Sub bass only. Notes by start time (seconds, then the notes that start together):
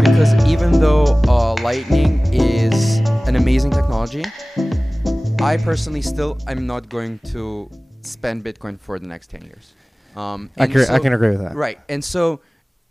Already playing: A2
0.57 A1
1.91 C2
2.24 A1
2.57 A2
3.24 A1
3.72 E2
3.91 E1
4.90 A1
5.24 A2
5.91 A1
7.24 C2
7.57 A1
7.90 A2
8.57 A1
9.05 E2
9.24 E1
9.58 E2
9.91 C2